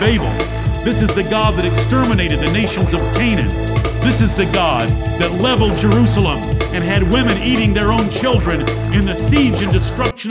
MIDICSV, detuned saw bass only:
0, 0, Header, 1, 2, 480
1, 0, Start_track
1, 0, Key_signature, 0, "minor"
1, 0, Tempo, 344828
1, 75, Time_signature, 4, 2, 24, 8
1, 14070, End_track
2, 0, Start_track
2, 0, Title_t, "Detuned saw bass"
2, 0, Program_c, 0, 39
2, 315, Note_on_c, 0, 33, 99
2, 1016, Note_off_c, 0, 33, 0
2, 1276, Note_on_c, 0, 33, 96
2, 1736, Note_off_c, 0, 33, 0
2, 1755, Note_on_c, 0, 28, 96
2, 1976, Note_off_c, 0, 28, 0
2, 1995, Note_on_c, 0, 33, 99
2, 2216, Note_off_c, 0, 33, 0
2, 2235, Note_on_c, 0, 33, 100
2, 2936, Note_off_c, 0, 33, 0
2, 3195, Note_on_c, 0, 33, 95
2, 3656, Note_off_c, 0, 33, 0
2, 4154, Note_on_c, 0, 33, 97
2, 4855, Note_off_c, 0, 33, 0
2, 4874, Note_on_c, 0, 33, 96
2, 5336, Note_off_c, 0, 33, 0
2, 5354, Note_on_c, 0, 33, 96
2, 5816, Note_off_c, 0, 33, 0
2, 5835, Note_on_c, 0, 33, 95
2, 6056, Note_off_c, 0, 33, 0
2, 6076, Note_on_c, 0, 33, 97
2, 6776, Note_off_c, 0, 33, 0
2, 7035, Note_on_c, 0, 33, 98
2, 7496, Note_off_c, 0, 33, 0
2, 7995, Note_on_c, 0, 33, 101
2, 8696, Note_off_c, 0, 33, 0
2, 8956, Note_on_c, 0, 33, 97
2, 9416, Note_off_c, 0, 33, 0
2, 9435, Note_on_c, 0, 28, 98
2, 9656, Note_off_c, 0, 28, 0
2, 9675, Note_on_c, 0, 33, 97
2, 9896, Note_off_c, 0, 33, 0
2, 9915, Note_on_c, 0, 33, 100
2, 10616, Note_off_c, 0, 33, 0
2, 10875, Note_on_c, 0, 33, 95
2, 11336, Note_off_c, 0, 33, 0
2, 11836, Note_on_c, 0, 33, 99
2, 12536, Note_off_c, 0, 33, 0
2, 12796, Note_on_c, 0, 33, 96
2, 13256, Note_off_c, 0, 33, 0
2, 13514, Note_on_c, 0, 33, 95
2, 13736, Note_off_c, 0, 33, 0
2, 13755, Note_on_c, 0, 33, 99
2, 14070, Note_off_c, 0, 33, 0
2, 14070, End_track
0, 0, End_of_file